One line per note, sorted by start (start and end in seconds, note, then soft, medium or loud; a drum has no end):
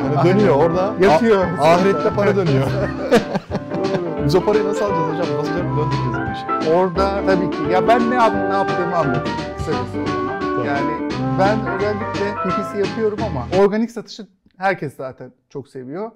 0.04 0.59 C2 medium
0.04 0.25 C3 medium
0.04 0.26 G3 medium
0.04 0.73 G3 medium
0.04 0.26 B3 medium
0.04 0.73 C4 medium
0.04 0.26 E4 soft
0.04 0.26 G4 medium
0.04 brush sweep soft
0.04 kick soft
0.38 0.50 C3 medium
0.38 0.50 G3 medium
0.38 0.50 B3 medium
0.38 0.50 E4 medium
0.38 0.50 G4 medium
0.38 snare medium
0.38 hi-hat pedal medium
0.59 1.04 C4 medium
0.59 1.04 E4 medium
0.59 1.05 G4 medium
0.59 1.05 B4 medium
0.59 1.06 D5 medium
0.72 1.28 G1 medium
0.72 0.94 C3 medium
0.72 0.95 G3 medium
0.72 0.94 B3 medium
0.72 0.95 E4 medium
0.72 0.95 G4 medium
0.72 brush sweep soft
0.72 kick soft
1.08 1.19 C3 medium
1.08 1.19 G3 medium
1.08 1.19 B3 medium
1.08 1.19 E4 medium
1.08 1.20 G4 medium
1.08 1.29 B4 medium
1.08 snare medium
1.08 hi-hat pedal medium
1.30 1.42 C5 medium
1.42 1.97 A1 medium
1.42 1.63 E3 medium
1.42 1.64 G3 soft
1.42 1.64 C4 medium
1.42 1.64 E4 medium
1.42 1.63 A4 medium
1.42 1.64 A4 medium
1.42 brush sweep medium
1.42 kick soft
1.63 2.08 C4 medium
1.63 2.08 E4 medium
1.63 2.09 G4 medium
1.63 2.09 A4 medium
1.63 1.76 B4 medium
1.76 1.88 E3 medium
1.76 1.88 G3 medium
1.76 1.88 C4 medium
1.76 1.88 E4 medium
1.76 1.88 A4 medium
1.76 2.10 A4 medium
1.76 snare medium
1.76 hi-hat pedal medium
1.99 snare soft
2.11 2.40 B1 medium
2.11 2.33 E3 medium
2.11 2.33 G3 medium
2.11 2.33 C4 medium
2.11 2.33 E4 medium
2.11 2.33 A4 medium
2.11 brush sweep soft
2.11 kick soft
2.45 2.75 C2 medium
2.45 2.57 E3 medium
2.45 2.57 G3 medium
2.45 2.57 C4 medium
2.45 2.57 E4 medium
2.45 2.58 A4 medium
2.45 snare medium
2.45 hi-hat pedal medium
2.67 3.12 C4 medium
2.67 3.12 D4 medium
2.67 3.12 E4 medium
2.67 3.12 G4 medium
2.67 snare soft
2.80 3.35 D2 medium
2.80 3.02 D3 medium
2.80 3.02 G3 medium
2.80 3.02 C4 medium
2.80 3.02 D4 medium
2.80 3.02 G4 medium
2.80 brush sweep soft
2.80 kick soft
3.15 3.26 D3 medium
3.15 3.26 G3 medium
3.15 3.27 C4 medium
3.15 3.27 D4 medium
3.15 3.27 G4 medium
3.15 snare medium
3.15 hi-hat pedal medium
3.49 4.04 A1 medium
3.49 3.71 D3 medium
3.49 3.71 G3 medium
3.49 3.71 C4 medium
3.49 3.71 D4 medium
3.49 3.72 G4 medium
3.49 brush sweep medium
3.49 kick soft
3.70 3.82 C4 medium
3.70 3.82 D4 medium
3.70 3.82 E4 medium
3.70 3.82 G4 medium
3.84 3.95 D3 medium
3.84 3.95 G3 medium
3.84 3.96 C4 medium
3.84 3.96 D4 medium
3.84 3.96 G4 medium
3.84 snare medium
3.84 hi-hat pedal medium
4.05 4.17 A3 medium
4.05 4.17 C4 medium
4.05 4.17 D4 medium
4.05 4.17 G4 medium
4.17 4.74 D2 medium
4.17 4.40 D3 soft
4.17 4.40 G3 medium
4.17 4.40 A3 medium
4.17 4.40 C4 medium
4.17 4.42 D4 loud
4.17 4.40 D4 medium
4.17 4.40 G4 medium
4.17 brush sweep soft
4.17 kick soft
4.40 4.53 C4 medium
4.40 4.53 E4 medium
4.53 4.64 D3 medium
4.53 4.64 G3 medium
4.53 4.65 C4 medium
4.53 4.73 D4 medium
4.53 4.65 D4 medium
4.53 4.65 G4 medium
4.53 4.74 A4 loud
4.53 snare medium
4.53 hi-hat pedal soft
4.74 4.79 A4 medium
4.74 4.81 C5 loud
4.74 snare soft
4.87 5.43 A1 medium
4.87 5.09 D3 medium
4.87 5.09 G3 medium
4.87 5.09 C4 medium
4.87 5.09 D4 medium
4.87 5.08 G4 medium
4.87 5.10 G4 medium
4.87 5.12 B4 loud
4.87 brush sweep soft
4.87 kick soft
5.09 5.21 D4 medium
5.09 5.22 G4 loud
5.22 5.33 D3 medium
5.22 5.34 G3 medium
5.22 5.34 C4 medium
5.22 5.43 D4 medium
5.22 5.34 D4 medium
5.22 5.34 G4 medium
5.22 5.43 A4 medium
5.22 snare medium
5.22 hi-hat pedal soft
5.43 5.88 A3 medium
5.43 5.88 C4 medium
5.43 5.56 D4 medium
5.43 5.89 E4 medium
5.43 5.89 G4 medium
5.43 5.57 G4 medium
5.43 snare soft
5.56 6.12 C2 medium
5.56 5.78 C3 soft
5.56 5.78 E3 medium
5.56 5.79 G3 medium
5.56 6.22 C4 medium
5.56 5.79 C4 medium
5.56 5.79 E4 medium
5.56 6.22 E4 medium
5.56 5.79 A4 medium
5.56 brush sweep soft
5.56 kick soft
5.91 6.02 C3 medium
5.91 6.02 E3 medium
5.91 6.03 G3 medium
5.91 6.03 C4 medium
5.91 6.03 E4 medium
5.91 6.03 A4 medium
5.91 snare medium
5.91 hi-hat pedal medium
6.12 6.24 A3 medium
6.12 6.24 C4 medium
6.12 6.25 E4 medium
6.12 6.25 G4 medium
6.12 6.47 G5 loud
6.26 6.81 A2 medium
6.26 6.47 C3 medium
6.26 6.48 E3 medium
6.26 6.48 G3 medium
6.26 6.48 C4 medium
6.26 6.48 E4 medium
6.26 6.48 A4 medium
6.26 brush sweep medium
6.26 kick soft
6.47 6.59 A3 medium
6.47 6.59 C4 medium
6.47 6.59 E4 medium
6.47 6.59 G4 medium
6.47 6.60 E5 medium
6.60 6.72 C3 medium
6.60 6.72 E3 medium
6.60 6.72 G3 medium
6.60 6.72 C4 medium
6.60 6.72 E4 medium
6.60 6.72 A4 medium
6.60 6.88 C5 medium
6.60 snare medium
6.60 hi-hat pedal medium
6.94 7.50 D2 medium
6.94 7.16 D3 medium
6.94 7.91 F#3 medium
6.94 7.17 A3 medium
6.94 7.02 A3 medium
6.94 7.91 C4 medium
6.94 7.17 C4 medium
6.94 7.06 C4 loud
6.94 7.91 D4 medium
6.94 7.91 E4 medium
6.94 7.17 F#4 medium
6.94 7.17 A4 medium
6.94 brush sweep medium
6.94 kick soft
7.17 7.52 A3 medium
7.17 7.54 D4 medium
7.29 7.41 D3 medium
7.29 7.41 A3 medium
7.29 7.41 C4 medium
7.29 7.41 F#4 medium
7.29 7.41 A4 medium
7.29 snare medium
7.29 hi-hat pedal medium
7.52 7.64 D4 medium
7.52 7.66 F#4 loud
7.52 snare soft
7.64 8.20 A1 medium
7.64 7.86 D3 medium
7.64 7.86 A3 medium
7.64 7.86 C4 medium
7.64 7.86 E4 medium
7.64 7.86 F#4 medium
7.64 7.86 A4 loud
7.64 7.86 A4 medium
7.64 brush sweep medium
7.64 kick soft
7.86 8.19 D4 medium
7.86 8.22 F#4 medium
7.99 8.10 D3 medium
7.99 8.10 A3 medium
7.99 8.10 C4 medium
7.99 8.10 F#4 medium
7.99 8.11 A4 medium
7.99 snare medium
7.99 hi-hat pedal medium
8.20 9.37 D4 medium
8.20 9.37 G4 loud
8.20 snare soft
8.33 8.89 G1 medium
8.33 8.55 D3 medium
8.33 8.55 F#3 medium
8.33 8.53 G3 medium
8.33 8.53 B3 medium
8.33 8.55 B3 medium
8.33 8.53 D4 medium
8.33 8.55 D4 medium
8.33 8.54 F#4 medium
8.33 8.56 G4 medium
8.33 brush sweep medium
8.33 kick soft
8.68 8.79 D3 medium
8.68 8.79 F#3 medium
8.68 9.20 G3 medium
8.68 9.20 B3 medium
8.68 8.80 B3 medium
8.68 9.20 D4 medium
8.68 8.80 D4 medium
8.68 8.80 G4 medium
8.68 8.79 D5 medium
8.68 9.21 F#5 medium
8.68 snare medium
8.68 hi-hat pedal soft
8.79 8.90 A#4 medium
8.91 9.02 G4 medium
9.02 9.58 D2 medium
9.02 9.24 D3 medium
9.02 9.24 F#3 medium
9.02 9.24 B3 medium
9.02 9.24 D4 medium
9.02 9.14 F4 medium
9.02 9.25 G4 medium
9.02 high tom soft
9.14 9.25 D5 medium
9.14 high tom medium
9.25 9.36 A#4 loud
9.25 snare medium
9.37 9.48 D3 medium
9.37 9.49 F#3 medium
9.37 9.49 B3 medium
9.37 9.49 D4 medium
9.37 9.65 G4 medium
9.37 9.49 G4 medium
9.37 snare medium
9.37 hi-hat pedal medium
9.59 kick medium
9.59 crash medium
9.71 10.27 G1 medium
9.71 9.94 D3 medium
9.71 9.94 F#3 medium
9.71 9.78 G3 medium
9.71 9.81 B3 loud
9.71 9.94 B3 medium
9.71 9.94 D4 medium
9.71 9.94 G4 medium
9.71 brush sweep medium
9.71 kick soft
9.71 snare soft
9.93 10.05 A3 medium
9.93 10.05 D4 medium
10.05 10.18 D3 medium
10.05 10.18 F#3 medium
10.05 10.18 B3 medium
10.05 10.27 D4 medium
10.05 10.18 D4 medium
10.05 10.28 F#4 loud
10.05 10.18 G4 medium
10.05 kick soft
10.05 snare medium
10.05 hi-hat pedal medium
10.27 10.40 E4 medium
10.27 10.39 G4 loud
10.40 10.96 D2 medium
10.40 10.62 D3 medium
10.40 10.63 F#3 medium
10.40 10.63 B3 medium
10.40 10.61 D4 medium
10.40 10.63 D4 medium
10.40 10.61 F#4 loud
10.40 10.63 G4 medium
10.40 brush sweep medium
10.40 kick soft
10.40 snare soft
10.63 10.74 A3 medium
10.63 10.75 D4 medium
10.75 10.87 D3 medium
10.75 10.87 F#3 medium
10.75 10.95 B3 medium
10.75 10.87 B3 medium
10.75 10.87 D4 medium
10.75 10.96 E4 loud
10.75 10.87 G4 medium
10.75 kick soft
10.75 snare medium
10.75 hi-hat pedal soft
10.97 11.09 A3 medium
10.97 11.09 D4 medium
11.10 11.65 C2 medium
11.10 11.32 C3 medium
11.10 11.32 G3 medium
11.10 11.76 G3 medium
11.10 11.32 B3 medium
11.10 11.75 C4 medium
11.10 11.32 E4 medium
11.10 11.32 G4 medium
11.10 brush sweep medium
11.10 kick soft
11.10 snare soft
11.45 11.56 C3 medium
11.45 11.56 G3 medium
11.45 11.56 B3 medium
11.45 11.56 E4 medium
11.45 11.57 G4 medium
11.45 kick soft
11.45 snare medium
11.45 hi-hat pedal medium
11.66 11.78 G4 medium
11.66 11.78 C5 medium
11.79 12.35 G1 medium
11.79 12.01 C3 medium
11.79 12.01 G3 medium
11.79 12.01 B3 medium
11.79 12.01 E4 medium
11.79 11.99 G4 medium
11.79 12.01 G4 medium
11.79 12.01 C5 medium
11.79 brush sweep soft
11.79 kick soft
11.79 snare soft
12.01 12.13 A#4 medium
12.01 12.13 D5 medium
12.14 12.25 C3 medium
12.14 12.25 G3 medium
12.14 12.26 B3 medium
12.14 12.26 E4 medium
12.14 12.26 G4 medium
12.14 12.34 A#4 medium
12.14 12.36 D5 medium
12.14 kick soft
12.14 snare medium
12.14 hi-hat pedal medium
12.36 12.49 B4 medium
12.36 12.47 E5 medium
12.48 13.04 A1 medium
12.48 12.70 E3 medium
12.48 12.70 G3 medium
12.48 12.70 C4 medium
12.48 12.71 E4 medium
12.48 12.71 A4 medium
12.48 12.69 C5 medium
12.48 12.70 E5 loud
12.48 brush sweep medium
12.48 kick soft
12.48 snare soft
12.71 13.04 C5 medium
12.82 12.94 E3 medium
12.82 12.94 G3 medium
12.82 12.94 C4 medium
12.82 12.94 E4 medium
12.82 12.95 A4 medium
12.82 kick soft
12.82 snare medium
12.82 hi-hat pedal medium
13.17 13.59 E1 medium
13.17 13.39 E3 medium
13.17 13.39 G3 medium
13.17 13.39 C4 medium
13.17 13.39 E4 medium
13.17 13.39 A4 medium
13.17 brush sweep medium
13.17 kick soft
13.17 snare soft
13.52 13.59 E3 medium
13.52 13.59 G3 medium
13.52 13.59 C4 medium
13.52 13.59 E4 medium
13.52 13.59 A4 medium
13.52 kick soft
13.52 snare medium
13.52 hi-hat pedal medium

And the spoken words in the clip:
Hani Aynen. dönüyor orada. Yatıyor ahirette para dönüyor. Doğru. Biz o parayı nasıl alacağız hocam? Nasıl dön- döndüreceğiz bu işi? Orada tabii ki ya ben ne yap- ne yaptığımı anlatayım kısacası o zaman. Tamam. Yani ben özellikle PPC yapıyorum ama organik satışı herkes zaten çok seviyor.